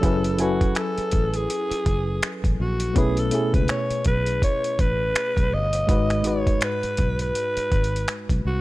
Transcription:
Already playing: alto saxophone A4
0.00 fingered electric bass F#1, fm electric piano F#3 C#4 E4 G#4 A4, kick, closed hi-hat
0.05 fm electric piano B4
0.24 closed hi-hat
0.37 fm electric piano F#3 C#4 E4 A4 G#5, closed hi-hat
0.41 alto saxophone F#4, fm electric piano B4
0.61 kick, closed hi-hat
0.75 alto saxophone A4, finger snap, closed hi-hat
0.98 muted fingered electric bass stroke, closed hi-hat
1.11 fingered electric bass A1, kick, closed hi-hat
1.34 alto saxophone G#4, closed hi-hat
1.50 closed hi-hat
1.71 muted fingered electric bass stroke, closed hi-hat
1.86 fingered electric bass F#1, kick, closed hi-hat
2.23 finger snap, closed hi-hat
2.44 fingered electric bass A1, kick, closed hi-hat
2.60 fingered electric bass A#1, alto saxophone F#4
2.80 closed hi-hat
2.93 fingered electric bass B1, fm electric piano B2 A3 C#4 E4, kick, closed hi-hat
2.98 alto saxophone G#4, fm electric piano B4
3.17 alto saxophone A4, closed hi-hat
3.30 fm electric piano B2 A3 C#4 E4, closed hi-hat
3.34 fm electric piano G#4
3.54 fingered electric bass C#2, alto saxophone B4, kick, closed hi-hat
3.68 alto saxophone C#5, finger snap, closed hi-hat
3.90 muted fingered electric bass stroke, closed hi-hat
4.05 fingered electric bass B1, alto saxophone B4, kick, closed hi-hat
4.26 closed hi-hat
4.42 alto saxophone C#5, kick, closed hi-hat
4.64 closed hi-hat
4.79 fingered electric bass A1, alto saxophone B4, kick, closed hi-hat
5.15 finger snap, closed hi-hat
5.37 fingered electric bass B1, kick, closed hi-hat
5.53 fingered electric bass G1, alto saxophone D#5
5.73 closed hi-hat
5.86 fingered electric bass G#1, fm electric piano G#2 G#3 D#4 F#4, kick, closed hi-hat
5.91 fm electric piano B4
6.10 finger snap, closed hi-hat
6.23 fm electric piano G#2 G#3 D#4 F#4, alto saxophone C#5, closed hi-hat
6.27 fm electric piano B4
6.47 kick, closed hi-hat
6.61 alto saxophone B4, finger snap, closed hi-hat
6.83 muted fingered electric bass stroke, closed hi-hat
6.97 fingered electric bass B1, kick, closed hi-hat
7.19 alto saxophone B4, closed hi-hat
7.35 closed hi-hat
7.57 muted fingered electric bass stroke, closed hi-hat
7.72 fingered electric bass G#1, kick, closed hi-hat
7.84 closed hi-hat
7.96 closed hi-hat
8.08 finger snap, closed hi-hat
8.29 fingered electric bass B1, kick, closed hi-hat
8.45 fingered electric bass C2, alto saxophone F#4

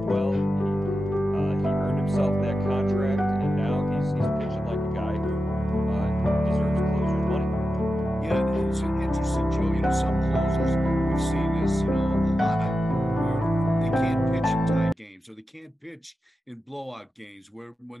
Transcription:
Already playing: double bass A1, felt piano A2 E3 A3 D4 E4 C5
0.08 double bass G1, felt piano G2 B4, cello G3
0.34 felt piano D3
0.60 felt piano G4
0.85 felt piano F#4
1.12 felt piano G4
1.37 felt piano D3
1.63 felt piano B3 E5
1.89 felt piano D3
2.14 felt piano G2 D5
2.39 felt piano B3
2.65 felt piano G4
2.91 felt piano F#4
3.16 felt piano G4 F#5
3.42 felt piano D3
3.69 felt piano B3
3.94 felt piano D3
4.19 felt piano D2 E5, double bass D2, cello F#3
4.46 felt piano A2
4.71 felt piano F#4
4.97 felt piano E4
5.23 felt piano F#4
5.47 felt piano A2
5.73 felt piano A3
5.99 felt piano A2
6.24 felt piano D2 D5
6.50 felt piano A3
6.76 felt piano F#4
7.02 felt piano E4
7.27 felt piano F#4
7.53 felt piano A2
7.79 felt piano A3
8.05 felt piano A2
8.30 double bass C2, felt piano C2 C5, cello E3
8.56 felt piano G2
8.82 felt piano E4
9.08 felt piano D4
9.33 felt piano E4
9.59 felt piano G2
9.83 felt piano C4 F#5
10.09 felt piano G2
10.34 felt piano C2 E5
10.60 felt piano C4
10.85 felt piano E4
11.11 felt piano D4
11.36 felt piano E4
11.62 felt piano G2
11.88 felt piano C4
12.14 felt piano G2
12.39 double bass A1, felt piano A2 F#5, cello E3
12.65 felt piano E3
12.90 cello C3, felt piano E4
13.16 felt piano D4
13.42 cello E3, felt piano E4
13.67 felt piano E3
13.91 cello C3, felt piano C4 G5
14.18 felt piano E3
14.43 felt piano A2 A5, cello E3
14.69 felt piano C4

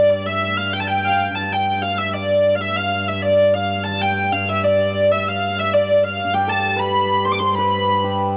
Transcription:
Already playing: viola da gamba G2
0.10 hurdy-gurdy D5
0.26 hurdy-gurdy E5
0.57 hurdy-gurdy F5
0.73 hurdy-gurdy G5
0.80 hurdy-gurdy A5
0.87 hurdy-gurdy G5
1.05 hurdy-gurdy F5
1.35 viola da gamba G2, hurdy-gurdy A5
1.52 hurdy-gurdy G5
1.82 hurdy-gurdy F5
1.98 hurdy-gurdy E5
2.13 hurdy-gurdy D5
2.55 hurdy-gurdy F5
2.61 hurdy-gurdy E5
2.76 hurdy-gurdy F5
3.08 hurdy-gurdy E5
3.22 hurdy-gurdy D5
3.54 hurdy-gurdy F5
3.84 hurdy-gurdy A5
4.01 hurdy-gurdy G5
4.32 hurdy-gurdy F5
4.49 hurdy-gurdy E5
4.64 hurdy-gurdy D5
5.11 hurdy-gurdy E5
5.29 hurdy-gurdy F5
5.59 hurdy-gurdy E5
5.74 hurdy-gurdy D5
6.04 hurdy-gurdy F5
6.31 viola da gamba G2, hammered dulcimer G4, hurdy-gurdy G5
6.47 hammered dulcimer A4, hurdy-gurdy A5
6.76 hammered dulcimer B4, hurdy-gurdy B5
7.25 hammered dulcimer C5, hurdy-gurdy C6
7.32 hurdy-gurdy D6
7.39 hammered dulcimer C5, hurdy-gurdy C6
7.54 hurdy-gurdy B5
7.58 hammered dulcimer B4
8.04 hammered dulcimer G4

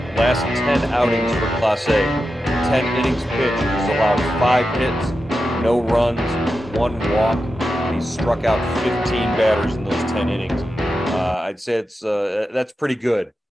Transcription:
Already playing: picked electric bass E1, overdriven electric guitar E2
0.17 picked electric bass E1, overdriven electric guitar E2, kick, crash
0.44 picked electric bass B1, overdriven electric guitar B2
0.74 picked electric bass E1, overdriven electric guitar E2, kick, snare, crash
1.02 picked electric bass A#1, overdriven electric guitar A#2
1.32 picked electric bass E1, overdriven electric guitar E2, kick, crash
1.59 muted overdriven electric guitar stroke, muted picked electric bass stroke
1.87 picked electric bass D2, overdriven electric guitar D3, kick, snare, crash
2.17 picked electric bass E1, overdriven electric guitar E2
2.45 picked electric bass E1, overdriven electric guitar E2, kick, crash
2.74 picked electric bass B1, overdriven electric guitar B2
3.04 picked electric bass E1, overdriven electric guitar E2, kick, snare, crash
3.32 picked electric bass A#1, overdriven electric guitar A#2
3.59 picked electric bass G1, overdriven electric guitar G2, kick, crash
3.87 picked electric bass D2, overdriven electric guitar D3
4.15 picked electric bass E1, overdriven electric guitar E2, kick, snare, crash
4.44 picked electric bass A1, overdriven electric guitar A2
4.73 picked electric bass E1, overdriven electric guitar E2 B2 E3, kick, floor tom
5.01 picked electric bass E1, overdriven electric guitar E2 B2, kick, floor tom
5.30 picked electric bass E1, overdriven electric guitar E2 B2 E3, snare, floor tom
5.58 picked electric bass E1, overdriven electric guitar E2 B2, floor tom
5.88 overdriven electric guitar E2 B2, picked electric bass E2, kick, floor tom
6.17 overdriven electric guitar E2 B2 E3, kick, floor tom
6.46 picked electric bass E1, overdriven electric guitar E2 B2, snare, floor tom
6.74 picked electric bass E1, overdriven electric guitar E2 B2, kick, floor tom
7.01 picked electric bass E1, overdriven electric guitar E2 B2 E3, kick, floor tom
7.32 picked electric bass E1, overdriven electric guitar E2 B2, kick, floor tom
7.60 picked electric bass E1, overdriven electric guitar E2 B2 E3, snare, floor tom
7.89 picked electric bass E1, overdriven electric guitar E2 B2, floor tom
8.18 picked electric bass E1, overdriven electric guitar E2 B2, kick, floor tom
8.47 picked electric bass E1, overdriven electric guitar E2 B2 E3, kick, floor tom
8.75 picked electric bass B1, overdriven electric guitar B2 F#3 B3, snare, floor tom
9.03 picked electric bass B1, overdriven electric guitar B2 F#3 B3, kick, floor tom
9.33 picked electric bass E1, overdriven electric guitar E2 B2 E3, floor tom
9.63 picked electric bass E1, overdriven electric guitar E2 B2, kick, floor tom
9.90 picked electric bass E1, overdriven electric guitar E2 B2 E3, snare, floor tom
10.21 picked electric bass E1, overdriven electric guitar E2 B2, floor tom
10.49 picked electric bass E2, overdriven electric guitar E2 B2, kick, floor tom
10.78 overdriven electric guitar E2 B2 E3, kick, floor tom
11.06 picked electric bass E1, overdriven electric guitar E2 B2, snare, floor tom

